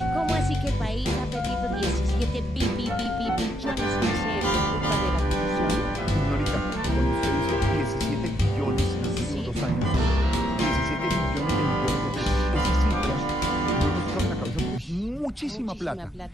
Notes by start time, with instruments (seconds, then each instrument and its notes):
Already playing: upright bass A1, hollow-body jazz guitar D3 A3 C4 F#4, grand piano E3 A3 C4 D4 F#4, trombone section F#3 C4 D4 A4, clarinet F#5
0.15 muted upright bass stroke
0.28 upright bass F#1, hollow-body jazz guitar D3 A3 C4 F#4, kick, snare, hi-hat pedal, ride
0.55 ride
0.67 upright bass G1, hollow-body jazz guitar G3 D4 F4 B4, kick, ride
1.05 upright bass D2, trombone section F3 B3 D4 G4, hollow-body jazz guitar G3 D4 F4 B4, kick, snare, hi-hat pedal, ride
1.32 clarinet F5, ride
1.44 upright bass B1, hollow-body jazz guitar G3 D4 F4 B4, kick, ride
1.48 clarinet F5
1.70 grand piano F3 A3 B3 D4 G4, clarinet G5
1.82 upright bass C2, hollow-body jazz guitar G3 D4 F4 B4, kick, snare, hi-hat pedal, ride
2.09 trombone section F3 B3 D4 G4, ride
2.21 upright bass D2, hollow-body jazz guitar G3 D4 F4 B4, kick, ride
2.60 upright bass G2, grand piano F3 A3 B3 D4 G4, hollow-body jazz guitar G3 D4 F4 B4, kick, snare, hi-hat pedal, ride
2.85 trombone section F#3 C4 D4 A4, ride
2.90 clarinet F5
2.98 hollow-body jazz guitar D3 C4 F#4 A4, clarinet F5, kick, ride
3.24 grand piano E3 A3 C4 D4 F#4, trombone section F#3 C4 D4 A4
3.29 clarinet F#5
3.37 hollow-body jazz guitar D3 C4 F#4 A4, kick, snare, hi-hat pedal, ride
3.63 trombone section C3 F#3 A3, trumpet section F#4 C5 D5 A5
3.75 hollow-body jazz guitar G2 F3 B3 D4, upright bass G2, trombone section B3 D4 G4, trumpet section F4 B4 D5 G5, kick, ride
4.02 trombone section D3 F3 A3, trumpet section G4 D5 F5 A5, snare, ride
4.14 upright bass E2, hollow-body jazz guitar G2 F3 B3 D4, hi-hat pedal
4.39 trombone section D3 F3 B3 D4 G4, grand piano F3 A3 B3 D4 G4, trumpet section G4 D5 F5, ride
4.43 trumpet section B5
4.53 upright bass D2, hollow-body jazz guitar G2 F3 B3 D4, kick, ride
4.80 trombone section D3 F3 B3, trumpet section G4 D5 F5 B5
4.91 upright bass C2, hollow-body jazz guitar G2 F3 B3 D4, kick, hi-hat pedal, ride
5.18 trombone section B3 D4 G4, trumpet section F4 B4 D5 G5, ride
5.29 upright bass B1, hollow-body jazz guitar G2 F3 B3 D4, kick, ride
5.57 grand piano F3 A3 B3 D4 G4
5.68 upright bass A1, hollow-body jazz guitar G2 F3 B3 D4, kick, hi-hat pedal, ride
5.93 trombone section F3 B3 D4 E4 G4, ride
5.97 trumpet section D4 G4 B4 E5
6.06 upright bass G1, hollow-body jazz guitar G2 F3 B3 D4, kick, ride
6.33 trombone section B3 D4 F4, trumpet section G4 B4 F5
6.37 trumpet section D4
6.46 upright bass B1, hollow-body jazz guitar G2 F3 B3 D4, kick, hi-hat pedal, ride
6.72 trombone section A3, trumpet section F4 B4 D5 A5, ride
6.84 upright bass C2, hollow-body jazz guitar C3 G3 A#3 E4, grand piano E3 A#3 C4 D4 G4, trombone section E4 G4 A#4, trumpet section E4 C5 G5, kick, ride
6.88 trumpet section A#4
7.11 muted upright bass stroke
7.23 upright bass F2, hollow-body jazz guitar C3 G3 A#3 E4, kick, hi-hat pedal, ride
7.49 trombone section E3 A#3 C4 G4, ride
7.62 upright bass G2, hollow-body jazz guitar C3 G3 A#3 E4, kick, ride
8.00 upright bass A2, hollow-body jazz guitar C3 G3 A#3 E4, kick, hi-hat pedal, ride
8.26 ride
8.38 upright bass G2, hollow-body jazz guitar G2 F3, trombone section F3 B3 D4 G4, kick, ride
8.42 hollow-body jazz guitar B3 D4
8.66 grand piano F3 A3 B3 D4 G4
8.78 upright bass F2, hollow-body jazz guitar G2 F3 B3 D4, kick, hi-hat pedal, ride
9.04 grand piano F3 A3 B3 D4 G4, ride
9.16 upright bass E2, hollow-body jazz guitar G2 F3 B3 D4, kick, ride
9.55 upright bass D2, hollow-body jazz guitar G2 F3 B3 D4, snare, hi-hat pedal
9.68 high tom
9.81 trombone section D3 F3 B3, trumpet section G4 D5 F5 B5, muted upright bass stroke, floor tom
9.93 upright bass C2, hollow-body jazz guitar C3 G3 A#3, trombone section E3 A3 A#3 C4 G4, trumpet section F4 A#4 D5 A5, kick, crash
9.98 hollow-body jazz guitar E4
10.20 trombone section E3 G3 A#3, trumpet section G4 C5 E5 A#5
10.33 upright bass A#1, hollow-body jazz guitar C3 G3 A#3 E4, kick, hi-hat pedal, ride
10.58 trombone section E3 G3 C4, trumpet section A#4 E5 G5 C6, snare, ride
10.71 upright bass D2, hollow-body jazz guitar C3 G3 A#3 E4
10.97 trombone section E3 G3 C4, trumpet section A#4 E5 G5 C6
11.10 upright bass C2, hollow-body jazz guitar C3 G3 A#3 E4, kick, hi-hat pedal, ride
11.35 trombone section D3 F3 B3, trumpet section G4 D5 F5 B5, muted upright bass stroke, ride
11.48 upright bass G1, hollow-body jazz guitar G2 F3 B3, trombone section F3 B3 D4 G4, grand piano F3 A3 B3 D4 G4, kick, ride
11.53 hollow-body jazz guitar D4
11.87 upright bass A1, hollow-body jazz guitar G2 F3 B3 D4, kick, hi-hat pedal, ride
12.13 trombone section B3 D4 G4, trumpet section F4 B4 D5 G5, ride
12.25 upright bass B1, hollow-body jazz guitar G2 F3 B3 D4, kick, ride
12.52 trombone section D3 F3 B3, trumpet section G4 D5 F5 B5
12.65 upright bass C2, hollow-body jazz guitar G2 F3 B3 D4, kick, hi-hat pedal, ride
12.90 trombone section F3 B3 D4, trumpet section B4 F5 G5 D6, muted upright bass stroke, ride
13.03 upright bass D2, hollow-body jazz guitar G2 F3 B3, trombone section D3 B3 F4, trumpet section G4 D5 F5 B5, kick, ride
13.07 hollow-body jazz guitar D4
13.29 muted upright bass stroke, ride
13.41 upright bass E2, hollow-body jazz guitar G2 F3 B3 D4, kick, hi-hat pedal, ride
13.67 trombone section F3 B3 D4 G4, grand piano F3 A3 B3 D4 G4, ride
13.80 upright bass F2, hollow-body jazz guitar G2 F3 B3 D4, kick, ride
13.94 snare
14.06 snare
14.19 hollow-body jazz guitar G2 F3 B3 D4, upright bass G2, grand piano F3 A3 B3 D4 A4, kick, hi-hat pedal, ride
14.45 ride
14.57 hollow-body jazz guitar B2 F#3 A3 D4, upright bass B2, grand piano F#3 A3 B3 D4 F#4, kick, ride